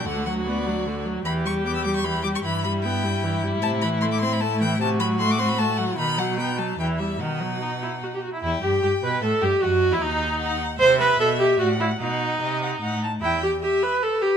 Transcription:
<<
  \new Staff \with { instrumentName = "Violin" } { \time 3/4 \key e \dorian \tempo 4 = 151 fis''8 fis''8 d''4. r8 | b''8 cis'''8 d'''16 e'''16 d'''16 cis'''16 b''8 d'''16 cis'''16 | b''8 b''8 g''4. r8 | \key e \minor a''8 b''8 c'''16 d'''16 c'''16 b''16 a''8 g''8 |
a''8 b''8 c'''16 d'''16 c'''16 b''16 a''8 fis''8 | b''8 fis''8 g''8 a''8 g''8 e''8 | fis''2~ fis''8 r8 | g''2 e''4 |
dis''2 fis''4 | e''2 d''4 | dis''2~ dis''8 r8 | g''4 e''4 b'4 | }
  \new Staff \with { instrumentName = "Violin" } { \time 3/4 \key e \dorian fis'2. | g'2. | e'2.~ | \key e \minor e'2. |
fis'2. | dis'2 e'4 | dis'2~ dis'8 r8 | e'8 g'8 g'8 b'8 a'8 g'8 |
fis'8. e'16 dis'4. r8 | e''2 fis''4 | fis''4 dis''8 fis''8 fis''8 a''8 | g''8 r2 r8 | }
  \new Staff \with { instrumentName = "Viola" } { \time 3/4 \key e \dorian d8 fis8 b8 fis8 d8 fis8 | e8 g8 b8 g8 e8 g8 | e8 g8 b8 g8 e8 g8 | \key e \minor c8 e8 a8 c'8 a8 e8 |
c8 fis8 a8 c'8 a8 fis8 | dis8 fis8 b8 fis8 e8 g8 | dis8 fis8 dis'8 e'8 fis'16 g'16 fis'16 e'16 | e'8 g'8 g'8 b'8 a'8 g'8 |
fis'8. e'16 dis'4. r8 | c''8 b'8 a'8 g'8 fis'8 e'8 | dis'2~ dis'8 r8 | e'8 g'8 g'8 b'8 a'8 g'8 | }
  \new Staff \with { instrumentName = "Cello" } { \clef bass \time 3/4 \key e \dorian d,2. | e,2. | g,2. | \key e \minor a,2.~ |
a,2. | b,2 e,4 | b,2~ b,8 r8 | e,8 g,8 g,8 b,8 a,8 g,8 |
fis,8. e,16 dis,4. r8 | c4 b,4 a,4 | b,4 c4 a,4 | e,4 r2 | }
>>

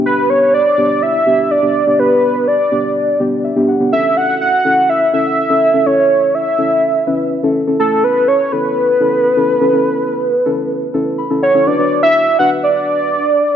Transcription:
<<
  \new Staff \with { instrumentName = "Soft synth lead" } { \time 4/4 \key a \mixolydian \tempo 4 = 124 b'8 cis''8 d''4 e''4 d''4 | b'4 d''4. r4. | e''8 fis''8 fis''4 e''8 e''4. | cis''4 e''2 r4 |
a'8 b'8 cis''8 b'2~ b'8~ | b'2. r8 cis''8 | d''8. e''8. fis''8 d''2 | }
  \new Staff \with { instrumentName = "Synth keys" } { \time 4/4 \key a \mixolydian << { r1 | r2. e''8 fis''8 | r1 | r1 |
r1 | r2. b''8 fis''8 | r1 | } \\ { <b d' g'>4 r8 <b d' g'>8. r16 <b d' g'>8 r16 <b d' g'>8 <b d' g'>16 | <b d' g'>4~ <b d' g'>16 r16 <b d' g'>8. r16 <b d' g'>8 r16 <b d' g'>8 <b d' g'>16 | <cis' e' a'>4~ <cis' e' a'>16 r16 <cis' e' a'>8. r16 <cis' e' a'>8 r16 <cis' e' a'>8 <cis' e' a'>16 | <cis' e' a'>4~ <cis' e' a'>16 r16 <cis' e' a'>8. r16 <cis' e' b'>8 r16 <cis' e' a'>8 <cis' e' a'>16 |
<cis' e' a'>4~ <cis' e' a'>16 r16 <cis' e' a'>8. r16 <cis' e' a'>8 r16 <cis' e' a'>8 <cis' e' a'>16 | <cis' e' a'>4~ <cis' e' a'>16 r16 <cis' e' a'>8. r16 <cis' e' a'>8 r16 <cis' e' a'>8 <cis' e' a'>16 | <d' fis' b'>16 <d' fis' b'>4 r16 <d' fis' b'>4. r4 | } >> }
>>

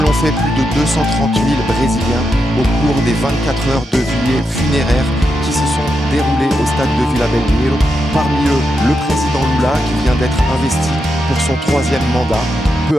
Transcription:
<<
  \new Staff \with { instrumentName = "Electric slide guitar" } { \time 4/4 \key d \phrygian \tempo 4 = 93 b''8 a''4 g''8 a''8 a''4 r8 | g''8 e''4. e''4. r8 | c'''8 a''4 g''8 a''8 a''4 r8 | c'''8 a''4 g''8 a''8 a''4 r8 |
bes''8 g''4 f''8 f''2 | }
  \new Staff \with { instrumentName = "Distorted electric guitar" } { \time 4/4 \key d \phrygian <a, e a cis' e'>8. <a cis' e'>16 <a, e a cis' e'>16 <a cis' e'>16 <e a cis' e'>8. <a cis' e'>16 <e a cis' e'>8 <a, e a cis' e'>8 <e a cis' e'>8 | <a, e a cis' e'>8. <a cis' e'>16 <a, e a cis' e'>16 <a cis' e'>16 <e a cis' e'>8. <a cis' e'>16 <e a cis' e'>8 <a, e a cis' e'>8 <e a cis' e'>8 | <d a d' f'>8. <a d' f'>16 <d a d' f'>16 <a d' f'>16 <d a d' f'>8. <a d' f'>16 <d a d' f'>8 <d a d' f'>8 <d a d' f'>8 | <d a d' f'>8. <a d' f'>16 <d a d' f'>16 <a d' f'>16 <d a d' f'>8. <a d' f'>16 <d a d' f'>8 <d a d' f'>8 <d a d' f'>8 |
<ees g bes ees'>8. <g bes ees'>16 <ees g bes ees'>16 <g bes ees'>16 <ees g bes ees'>8. <g bes ees'>16 <ees g bes ees'>8 <ees g bes ees'>8 <ees g bes ees'>8 | }
  \new Staff \with { instrumentName = "Picked electric bass" } { \clef bass \time 4/4 \key d \phrygian a,,8 a,,8 a,,4 a,,8 a,,8 e,,8 a,,8 | a,,8 a,,8 a,,4 a,,8 a,,8 e,,8 cis,8 | d,8 d,8 d,4 d,8 d,8 a,,8 d,8 | d,8 d,8 d,4 d,8 d,8 a,,8 d,8 |
ees,8 ees,8 ees,4 ees,8 ees,8 bes,,8 ees,8 | }
  \new DrumStaff \with { instrumentName = "Drums" } \drummode { \time 4/4 <cymc bd>8 cymc8 cymc8 cymc8 <cymc sn>8 cymc8 cymc8 <cymc bd>8 | <cymc bd>8 cymc8 cymc8 cymc8 <cymc sn>8 cymc8 cymc8 <cymc bd>8 | <cymc bd>8 cymc8 cymc8 cymc8 <cymc sn>8 cymc8 cymc8 <cymc bd>8 | <cymc bd>8 cymc8 cymc8 cymc8 <cymc sn>8 cymc16 sn16 cymc8 <cymc bd>8 |
<cymc bd>8 cymc8 cymc8 cymc8 <cymc sn>8 cymc8 cymc8 <cymc bd>8 | }
>>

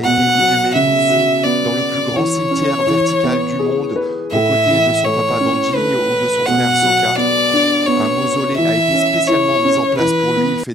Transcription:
<<
  \new Staff \with { instrumentName = "Violin" } { \time 3/4 \key b \dorian \tempo 4 = 85 fis''4 e''4 d''4 | cis''2~ cis''8 r8 | e''4 cis''4 b'4 | fis''4 d''4 cis''4 |
e''4 cis''4 b'4 | }
  \new Staff \with { instrumentName = "Felt piano" } { \time 3/4 \key b \dorian b,8 fis8 cis8 fis'8 b4 | e8 cis'8 e8 b8 gis'8 b'8 | a,8 e8 a8 cis'8 a4 | b,8 fis8 b8 d'8 b4 |
e8 cis'8 e'8 cis'8 e8 b8 | }
>>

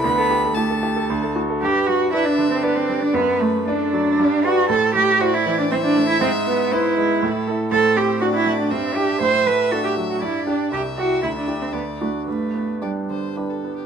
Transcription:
<<
  \new Staff \with { instrumentName = "Violin" } { \time 3/4 \key g \major \tempo 4 = 118 b''4 a''4. r8 | b'4 e''4 d''4 | b'4 a'4 g'8 b'8 | c''4 d''4 e''4~ |
e''4 c''8 b'8 a'4 | c''4 d''4 e''4~ | e''2 d''4 | e''2 d''4 |
b'4 d''8 c''8 b'16 a'8 g'16 | }
  \new Staff \with { instrumentName = "Cello" } { \time 3/4 \key g \major b4 a4. r8 | g'8 fis'8 e'16 d'8 c'16 b16 c'8 d'16 | b8 a8 d'4. fis'8 | a'8 g'8 fis'16 e'8 d'16 c'16 d'8 e'16 |
c'8 b8 e'4. r8 | a'8 g'8 fis'16 e'8 d'16 c'8 g'8 | c''8 b'8 a'16 g'8 fis'16 e'8 d'8 | g'8 fis'8 e'16 d'8 c'16 b8 a8 |
a4 g4 r4 | }
  \new Staff \with { instrumentName = "Grand piano" } { \time 3/4 \key g \major d,16 a'16 g'16 a'16 g'16 a'16 g'16 a'16 d,16 a'16 fis'16 a'16 | g,8 g8 <d' b'>8 d8 <d' b'>8 g8 | fis,8 a8 <d' d''>8 fis8 g,8 <g' d''>8 | a,8 a8 <e' c''>8 e8 <e' c''>8 a8 |
gis,8 b8 <e' b'>8 gis8 a,8 <e' a'>8 | a,8 c'8 <d' fis'>8 a8 g,8 <d' g'>8 | a,8 a8 <d' fis'>8 fis8 g,8 <d' g'>8 | c,8 <e' g'>8 d,8 <d' g'>8 d,8 <d' fis'>8 |
g,8 b8 <d' g'>8 d8 <d' g'>8 b8 | }
>>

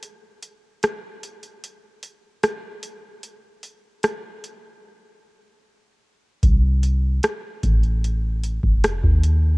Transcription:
<<
  \new Staff \with { instrumentName = "808-style bass" } { \clef bass \time 4/4 \key f \lydian \tempo 4 = 75 r1 | r1 | c,4 r8 a,,4~ a,,16 f,,8 ees,8. | }
  \new DrumStaff \with { instrumentName = "Drums" } \drummode { \time 4/4 hh8 hh8 <hh ss>8 hh16 hh16 hh8 hh8 <hh ss>8 hh8 | hh8 hh8 <hh ss>8 hh8 r4 r4 | <hh bd>8 hh8 <hh ss>8 <hh bd>16 hh16 hh8 hh16 bd16 <hh ss>16 bd16 hh8 | }
>>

